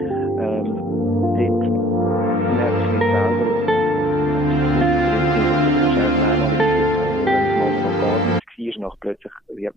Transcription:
0, 0, Header, 1, 3, 480
1, 0, Start_track
1, 0, Key_signature, -2, "minor"
1, 0, Tempo, 447761
1, 1075, Time_signature, 4, 2, 24, 8
1, 9006, End_track
2, 0, Start_track
2, 0, Title_t, "Clean electric guitar"
2, 0, Program_c, 0, 27
2, 112, Note_on_c, 0, 67, 70
2, 1031, Note_off_c, 0, 67, 0
2, 1318, Note_on_c, 0, 65, 67
2, 2474, Note_off_c, 0, 65, 0
2, 3228, Note_on_c, 0, 70, 78
2, 3909, Note_off_c, 0, 70, 0
2, 3947, Note_on_c, 0, 69, 78
2, 4868, Note_off_c, 0, 69, 0
2, 5159, Note_on_c, 0, 65, 82
2, 6314, Note_off_c, 0, 65, 0
2, 7074, Note_on_c, 0, 69, 82
2, 7752, Note_off_c, 0, 69, 0
2, 7792, Note_on_c, 0, 67, 76
2, 8711, Note_off_c, 0, 67, 0
2, 9006, End_track
3, 0, Start_track
3, 0, Title_t, "Ambient pad"
3, 0, Program_c, 1, 92
3, 0, Note_on_c, 1, 43, 79
3, 0, Note_on_c, 1, 53, 76
3, 0, Note_on_c, 1, 58, 75
3, 0, Note_on_c, 1, 69, 92
3, 2957, Note_off_c, 1, 43, 0
3, 2957, Note_off_c, 1, 53, 0
3, 2957, Note_off_c, 1, 58, 0
3, 2957, Note_off_c, 1, 69, 0
3, 2995, Note_on_c, 1, 38, 83
3, 2995, Note_on_c, 1, 50, 79
3, 2995, Note_on_c, 1, 60, 75
3, 2995, Note_on_c, 1, 65, 93
3, 6797, Note_off_c, 1, 38, 0
3, 6797, Note_off_c, 1, 50, 0
3, 6797, Note_off_c, 1, 60, 0
3, 6797, Note_off_c, 1, 65, 0
3, 6835, Note_on_c, 1, 53, 78
3, 6835, Note_on_c, 1, 58, 77
3, 6836, Note_on_c, 1, 43, 84
3, 6836, Note_on_c, 1, 69, 94
3, 9006, Note_off_c, 1, 43, 0
3, 9006, Note_off_c, 1, 53, 0
3, 9006, Note_off_c, 1, 58, 0
3, 9006, Note_off_c, 1, 69, 0
3, 9006, End_track
0, 0, End_of_file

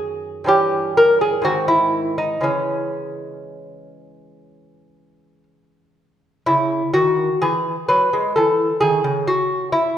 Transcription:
0, 0, Header, 1, 2, 480
1, 0, Start_track
1, 0, Key_signature, 4, "minor"
1, 0, Tempo, 940439
1, 738, Tempo, 1005025
1, 1211, Time_signature, 4, 2, 24, 8
1, 3138, Tempo, 931677
1, 4941, End_track
2, 0, Start_track
2, 0, Title_t, "Lute"
2, 0, Program_c, 0, 24
2, 0, Note_on_c, 0, 42, 55
2, 0, Note_on_c, 0, 51, 42
2, 0, Note_on_c, 0, 61, 39
2, 0, Note_on_c, 0, 68, 91
2, 222, Note_off_c, 0, 42, 0
2, 225, Note_off_c, 0, 51, 0
2, 226, Note_on_c, 0, 43, 50
2, 229, Note_off_c, 0, 61, 0
2, 229, Note_off_c, 0, 68, 0
2, 235, Note_on_c, 0, 52, 43
2, 241, Note_on_c, 0, 61, 43
2, 247, Note_on_c, 0, 67, 73
2, 482, Note_off_c, 0, 67, 0
2, 497, Note_on_c, 0, 70, 77
2, 617, Note_off_c, 0, 70, 0
2, 619, Note_on_c, 0, 68, 73
2, 709, Note_off_c, 0, 43, 0
2, 713, Note_off_c, 0, 52, 0
2, 717, Note_off_c, 0, 61, 0
2, 723, Note_on_c, 0, 44, 52
2, 732, Note_on_c, 0, 51, 41
2, 738, Note_on_c, 0, 60, 41
2, 739, Note_off_c, 0, 68, 0
2, 739, Note_on_c, 0, 66, 76
2, 848, Note_off_c, 0, 66, 0
2, 850, Note_on_c, 0, 64, 71
2, 1079, Note_off_c, 0, 64, 0
2, 1089, Note_on_c, 0, 63, 59
2, 1189, Note_off_c, 0, 44, 0
2, 1193, Note_off_c, 0, 51, 0
2, 1196, Note_off_c, 0, 60, 0
2, 1196, Note_on_c, 0, 49, 39
2, 1198, Note_on_c, 0, 52, 33
2, 1208, Note_on_c, 0, 56, 35
2, 1210, Note_off_c, 0, 63, 0
2, 1211, Note_on_c, 0, 61, 58
2, 2641, Note_off_c, 0, 61, 0
2, 3110, Note_off_c, 0, 49, 0
2, 3111, Note_off_c, 0, 52, 0
2, 3116, Note_off_c, 0, 56, 0
2, 3135, Note_on_c, 0, 64, 73
2, 3138, Note_on_c, 0, 49, 50
2, 3314, Note_off_c, 0, 49, 0
2, 3371, Note_off_c, 0, 64, 0
2, 3377, Note_on_c, 0, 66, 71
2, 3382, Note_on_c, 0, 51, 55
2, 3556, Note_off_c, 0, 51, 0
2, 3611, Note_off_c, 0, 66, 0
2, 3625, Note_on_c, 0, 68, 76
2, 3628, Note_on_c, 0, 52, 55
2, 3798, Note_off_c, 0, 52, 0
2, 3852, Note_off_c, 0, 68, 0
2, 3866, Note_on_c, 0, 71, 73
2, 3870, Note_on_c, 0, 54, 56
2, 3978, Note_off_c, 0, 54, 0
2, 3994, Note_on_c, 0, 56, 48
2, 4091, Note_off_c, 0, 71, 0
2, 4099, Note_off_c, 0, 56, 0
2, 4110, Note_on_c, 0, 69, 57
2, 4117, Note_on_c, 0, 52, 55
2, 4282, Note_off_c, 0, 52, 0
2, 4333, Note_off_c, 0, 69, 0
2, 4341, Note_on_c, 0, 68, 74
2, 4348, Note_on_c, 0, 51, 52
2, 4457, Note_off_c, 0, 51, 0
2, 4463, Note_on_c, 0, 49, 56
2, 4570, Note_off_c, 0, 68, 0
2, 4583, Note_on_c, 0, 66, 73
2, 4810, Note_off_c, 0, 66, 0
2, 4814, Note_on_c, 0, 64, 75
2, 4892, Note_off_c, 0, 49, 0
2, 4941, Note_off_c, 0, 64, 0
2, 4941, End_track
0, 0, End_of_file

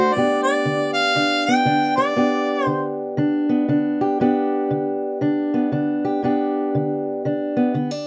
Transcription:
0, 0, Header, 1, 3, 480
1, 0, Start_track
1, 0, Key_signature, 1, "major"
1, 0, Tempo, 508044
1, 126, Time_signature, 4, 2, 24, 8
1, 7616, End_track
2, 0, Start_track
2, 0, Title_t, "Harmonica"
2, 0, Program_c, 0, 22
2, 0, Note_on_c, 0, 72, 81
2, 126, Note_on_c, 0, 74, 79
2, 140, Note_off_c, 0, 72, 0
2, 399, Note_off_c, 0, 74, 0
2, 405, Note_on_c, 0, 74, 82
2, 859, Note_off_c, 0, 74, 0
2, 879, Note_on_c, 0, 77, 97
2, 1336, Note_off_c, 0, 77, 0
2, 1374, Note_on_c, 0, 79, 99
2, 1824, Note_off_c, 0, 79, 0
2, 1855, Note_on_c, 0, 74, 82
2, 2507, Note_off_c, 0, 74, 0
2, 2507, Note_on_c, 0, 72, 82
2, 2781, Note_off_c, 0, 72, 0
2, 7616, End_track
3, 0, Start_track
3, 0, Title_t, "Steel-string acoustic guitar"
3, 0, Program_c, 1, 25
3, 0, Note_on_c, 1, 50, 66
3, 0, Note_on_c, 1, 57, 68
3, 0, Note_on_c, 1, 62, 68
3, 0, Note_on_c, 1, 66, 72
3, 95, Note_off_c, 1, 50, 0
3, 110, Note_off_c, 1, 57, 0
3, 111, Note_off_c, 1, 62, 0
3, 115, Note_off_c, 1, 66, 0
3, 150, Note_on_c, 1, 43, 72
3, 155, Note_on_c, 1, 59, 61
3, 165, Note_on_c, 1, 62, 55
3, 171, Note_on_c, 1, 67, 60
3, 581, Note_off_c, 1, 43, 0
3, 617, Note_on_c, 1, 50, 61
3, 1054, Note_off_c, 1, 50, 0
3, 1089, Note_on_c, 1, 50, 66
3, 1091, Note_off_c, 1, 62, 0
3, 1095, Note_on_c, 1, 62, 62
3, 1397, Note_off_c, 1, 59, 0
3, 1401, Note_on_c, 1, 59, 58
3, 1530, Note_off_c, 1, 50, 0
3, 1563, Note_on_c, 1, 50, 60
3, 1567, Note_off_c, 1, 62, 0
3, 1571, Note_on_c, 1, 62, 58
3, 1863, Note_off_c, 1, 67, 0
3, 1867, Note_on_c, 1, 67, 65
3, 2006, Note_off_c, 1, 50, 0
3, 2039, Note_on_c, 1, 43, 67
3, 2040, Note_off_c, 1, 59, 0
3, 2043, Note_on_c, 1, 59, 57
3, 2044, Note_off_c, 1, 62, 0
3, 2047, Note_on_c, 1, 62, 54
3, 2053, Note_off_c, 1, 67, 0
3, 2057, Note_on_c, 1, 67, 64
3, 2484, Note_off_c, 1, 43, 0
3, 2519, Note_on_c, 1, 50, 58
3, 2964, Note_off_c, 1, 50, 0
3, 2997, Note_on_c, 1, 50, 67
3, 3002, Note_off_c, 1, 62, 0
3, 3005, Note_on_c, 1, 62, 62
3, 3296, Note_off_c, 1, 59, 0
3, 3300, Note_on_c, 1, 59, 61
3, 3444, Note_off_c, 1, 50, 0
3, 3481, Note_on_c, 1, 50, 64
3, 3484, Note_off_c, 1, 62, 0
3, 3488, Note_on_c, 1, 62, 58
3, 3785, Note_off_c, 1, 67, 0
3, 3789, Note_on_c, 1, 67, 66
3, 3926, Note_off_c, 1, 50, 0
3, 3967, Note_on_c, 1, 43, 72
3, 3973, Note_off_c, 1, 62, 0
3, 3974, Note_off_c, 1, 59, 0
3, 3977, Note_on_c, 1, 62, 60
3, 3978, Note_on_c, 1, 59, 56
3, 3979, Note_off_c, 1, 67, 0
3, 3983, Note_on_c, 1, 67, 68
3, 4409, Note_off_c, 1, 43, 0
3, 4446, Note_on_c, 1, 50, 60
3, 4889, Note_off_c, 1, 50, 0
3, 4923, Note_on_c, 1, 50, 65
3, 4925, Note_off_c, 1, 62, 0
3, 4929, Note_on_c, 1, 62, 63
3, 5222, Note_off_c, 1, 59, 0
3, 5233, Note_on_c, 1, 59, 58
3, 5367, Note_off_c, 1, 50, 0
3, 5396, Note_off_c, 1, 62, 0
3, 5404, Note_on_c, 1, 50, 62
3, 5410, Note_on_c, 1, 62, 57
3, 5709, Note_off_c, 1, 67, 0
3, 5712, Note_on_c, 1, 67, 65
3, 5849, Note_off_c, 1, 50, 0
3, 5864, Note_off_c, 1, 62, 0
3, 5867, Note_off_c, 1, 59, 0
3, 5883, Note_on_c, 1, 43, 68
3, 5892, Note_on_c, 1, 59, 56
3, 5897, Note_on_c, 1, 62, 55
3, 5902, Note_off_c, 1, 67, 0
3, 5906, Note_on_c, 1, 67, 64
3, 6328, Note_off_c, 1, 43, 0
3, 6376, Note_on_c, 1, 50, 60
3, 6814, Note_off_c, 1, 50, 0
3, 6846, Note_off_c, 1, 62, 0
3, 6851, Note_on_c, 1, 50, 64
3, 6857, Note_on_c, 1, 62, 60
3, 7136, Note_off_c, 1, 59, 0
3, 7148, Note_on_c, 1, 59, 56
3, 7291, Note_off_c, 1, 50, 0
3, 7306, Note_off_c, 1, 59, 0
3, 7315, Note_on_c, 1, 50, 61
3, 7317, Note_off_c, 1, 62, 0
3, 7321, Note_on_c, 1, 59, 59
3, 7473, Note_off_c, 1, 59, 0
3, 7473, Note_on_c, 1, 62, 47
3, 7616, Note_off_c, 1, 50, 0
3, 7616, Note_off_c, 1, 62, 0
3, 7616, Note_off_c, 1, 67, 0
3, 7616, End_track
0, 0, End_of_file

